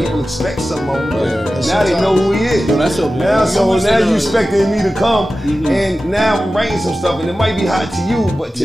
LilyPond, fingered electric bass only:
\new Staff \with { instrumentName = "Fingered electric bass" } { \clef bass \time 4/4 \key ees \minor \tempo 4 = 172 aes,,4. ees,4. f,4~ | f,4. bes,,4. ees,4~ | ees,4. bes,,4. fes,4~ | fes,4. a,,4 a,,8 b,,4~ |
b,,4. fis,4. f,4~ | f,4. f,4 f,8 fes,4 | }